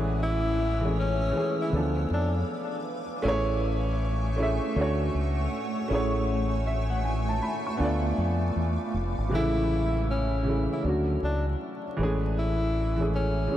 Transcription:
Already playing: fingered electric bass A1, upright piano E3 G#3 A3 C#4 G#4, ambient pad C#5 G#5 E6
0.23 tenor saxophone E4
0.80 upright piano E3 G#3 A3
0.85 upright piano C#4 G#4
0.99 tenor saxophone C#4
1.31 upright piano E3 G#3 A3
1.36 upright piano C#4 G#4
1.61 tenor saxophone E4
1.70 fingered electric bass D2, upright piano E3 A3 B3, ambient pad B4 F5 D6
1.74 upright piano F3 D4 A4
2.10 fingered electric bass F2, tenor saxophone D4
3.22 fingered electric bass A1, upright piano A3 C#4 E4, ambient pad A3 E5 G#5 C#6
3.27 upright piano G#4 C#5
4.36 upright piano A3 C#4 E4
4.41 upright piano G#4 E5
4.75 fingered electric bass D2, upright piano A3 C#4 D4, ambient pad C#5 F#5
4.80 upright piano F#4 C#5
5.14 fingered electric bass C#2
5.88 fingered electric bass A1, upright piano A3 C#4 E4, ambient pad A3 E5 G#5
5.93 upright piano G#4 C#5
6.67 upright piano E5
6.90 upright piano F#5
7.05 upright piano G#5
7.29 upright piano A5
7.42 upright piano B5
7.67 upright piano C#6
7.77 fingered electric bass D2, upright piano B3 D4 F4, ambient pad F5 B5 D6
7.82 upright piano A4 D5
8.18 fingered electric bass F2
8.56 fingered electric bass E2
8.94 fingered electric bass F1
9.18 fingered electric bass G#1
9.29 fingered electric bass A1, upright piano C3 E3 G#3
9.34 upright piano C#3 A3 E4, tenor saxophone E4
10.11 tenor saxophone C#4
10.43 upright piano C#3 E3 G#3
10.48 upright piano A3 E4
10.73 tenor saxophone E4
10.83 fingered electric bass D2, upright piano F#3 A3 D4
10.87 upright piano C#4 F#4
11.22 fingered electric bass C#2, tenor saxophone D4
11.97 fingered electric bass A1, upright piano E3 G#3 A3
12.02 upright piano C#4 G#4
12.38 tenor saxophone E4
12.96 upright piano E3 G#3 A3
13.01 upright piano C#4 G#4
13.15 tenor saxophone C#4
13.47 upright piano E3 G#3 A3
13.52 upright piano C#4 G#4

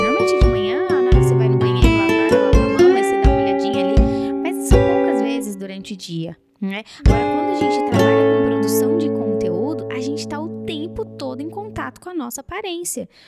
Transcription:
Already playing: steel-string acoustic guitar D4 A4 D5
0.20 steel-string acoustic guitar F#4
0.41 steel-string acoustic guitar A2 F#4, kick
0.89 steel-string acoustic guitar F#4
1.12 steel-string acoustic guitar C3, kick
1.61 steel-string acoustic guitar B2
1.82 steel-string acoustic guitar A2 E4, kick
2.09 steel-string acoustic guitar A4
2.31 steel-string acoustic guitar C#4 B4
2.53 steel-string acoustic guitar A3 C5, kick
2.79 steel-string acoustic guitar F#4
2.96 steel-string acoustic guitar G4
3.24 steel-string acoustic guitar E2 C#4, kick
3.73 steel-string acoustic guitar C#4
3.97 steel-string acoustic guitar A3, kick
4.71 steel-string acoustic guitar A2 C#4 G4 B4, kick
7.06 steel-string acoustic guitar A#2 D4, kick
7.10 steel-string acoustic guitar G#4 C5
7.61 steel-string acoustic guitar G#4
7.92 steel-string acoustic guitar A2 A3 C#4
7.99 steel-string acoustic guitar A4

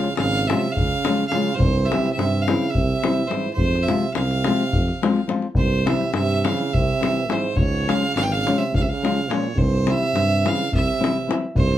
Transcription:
Already playing: trombone C#3, fiddle F5
0.04 davul high
0.16 tuba G#1, trombone C#3, fiddle F5, davul high
0.47 trombone C3, nylon-string guitar F3 G#3, fiddle E5, davul high
0.51 nylon-string guitar C#4 F4
0.72 trombone C#3, fiddle F5
0.76 tuba C#2, davul low
1.05 nylon-string guitar F3 G#3 C#4 F4, davul high
1.27 trombone C#3, fiddle F5
1.32 nylon-string guitar F3 G#3 C#4 F4, davul high
1.55 trombone G2, fiddle C5
1.59 tuba C2, davul low
1.85 trombone C3, nylon-string guitar E3, fiddle E5
1.90 nylon-string guitar G3 C4 E4, davul high
2.06 davul high
2.12 trombone C3, fiddle E5
2.18 tuba G2, davul high
2.42 fiddle F5
2.47 trombone C#3, nylon-string guitar E3 G3 C4 E4, davul high
2.70 fiddle E5
2.75 tuba C2, trombone C3, davul low
3.03 nylon-string guitar E3 G3 C4 E4, davul high
3.27 trombone G#2, nylon-string guitar E3 G3 C4, fiddle C5
3.31 nylon-string guitar E4, davul high
3.53 tuba F2, trombone G#2, fiddle C5
3.58 davul low
3.75 davul high
3.83 trombone C3, nylon-string guitar F3, fiddle E5
3.87 nylon-string guitar G#3 C4 F4, davul high
4.12 tuba C2, trombone C3, fiddle F5, davul high
4.31 davul high
4.44 nylon-string guitar F3 G#3 C4 F4, davul high
4.73 tuba F2, davul low
4.88 davul high
5.02 nylon-string guitar F3 G#3 C4 F4, davul high
5.16 davul high
5.27 nylon-string guitar F3 G#3 C4 F4, davul high
5.42 davul high
5.55 tuba C2, trombone G2, fiddle C5, davul low
5.85 trombone C3, nylon-string guitar E3 G3 C4 E4, fiddle E5, davul high
6.01 davul high
6.13 tuba G2, trombone C3, fiddle E5, davul high
6.44 trombone C#3, nylon-string guitar E3 G3 C4 E4, fiddle F5, davul high
6.73 tuba C2, trombone C3, fiddle E5, davul low
7.00 nylon-string guitar E3 G3 C4 E4, davul high
7.27 trombone G#2, nylon-string guitar E3 G3 C4 E4, davul high
7.31 fiddle C5
7.55 tuba C#2, trombone G#2, fiddle C#5, davul low
7.87 trombone C#3, nylon-string guitar F3 G#3 C#4 F4, fiddle F5, davul high
8.03 davul high
8.14 tuba G#1, trombone C#3, fiddle F5, davul high
8.23 trombone E3, fiddle G5
8.32 trombone C#3, fiddle F5
8.46 nylon-string guitar F3 G#3 C#4 F4, davul high
8.56 trombone C3, fiddle E5
8.73 tuba C#2, trombone C#3, fiddle F5, davul low
8.81 trombone C3, fiddle E5
8.88 trombone C#3, fiddle F5
9.02 nylon-string guitar F3 G#3 C#4 F4, davul high
9.29 trombone A#2, nylon-string guitar F3 G#3 C#4 F4, fiddle C#5, davul high
9.55 tuba C2, trombone G2, fiddle C5, davul low
9.87 trombone C3, nylon-string guitar E3 G3 C4 E4, fiddle E5, davul high
10.03 davul high
10.14 tuba G2, davul high
10.45 trombone C#3, nylon-string guitar E3 G3 C4 E4, fiddle F5, davul high
10.72 tuba C2, trombone C3, fiddle E5, davul low
10.99 nylon-string guitar E3 G3 C4 E4
11.04 davul high
11.27 nylon-string guitar E3 G3 C4 E4, davul high
11.55 tuba C2, trombone G2, fiddle C5, davul low
11.72 davul high

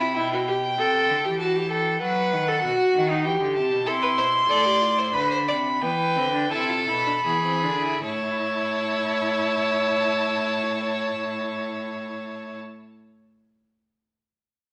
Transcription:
Already playing: cello C3, violin B5
0.01 violin E4
0.16 cello B2, viola E4, violin G5
0.32 viola F#4
0.48 viola G4
0.78 cello C3, viola A4
1.09 cello D3
1.24 cello E3, viola G4
1.39 viola F#4, violin A5
1.55 viola G4
1.70 viola A4, violin G5
2.01 cello F#3, viola B4, violin F#5
2.33 cello D#3
2.48 viola A4
2.63 cello B2, viola F#4
2.94 cello D#3
3.10 viola D#4
3.25 cello E3, viola G4, violin G5
3.40 cello D3
3.55 cello C3, violin A5
3.72 cello B2
3.86 cello C3, viola E4, violin A4 C6
4.02 violin B4
4.18 cello B2, violin C5
4.49 cello A2, viola A4, violin D5
4.65 viola G4
4.81 viola F4
4.98 viola E4, violin C5
5.13 cello D3, viola D4, violin B4 B5
5.31 violin C5
5.48 cello C3, violin D5
5.81 cello E3, viola B3, violin B4 G5
6.16 cello D3, viola C4
6.33 viola D4
6.51 cello C3, viola E4, violin A4 A5
6.69 viola F4
6.87 cello B2, viola E4, violin B5
7.06 viola D4
7.25 cello E3, viola B3, violin G#4
7.44 viola C4
7.63 cello D3, viola D4
7.83 viola E4
8.03 cello A2, viola E4, violin C#5 A5

